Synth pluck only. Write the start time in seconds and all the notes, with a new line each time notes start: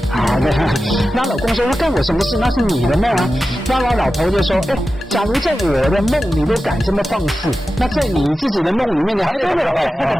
0.42 G4
0.52 G4
0.90 A#4
1.00 A#4
2.21 D5
2.35 D5
8.16 G4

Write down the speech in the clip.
好的，那老公说那干我什么事？那是你的梦啊。那老老婆就说，哎，假如在我的梦你都敢这么放肆，那在你自己的梦里面你还得了？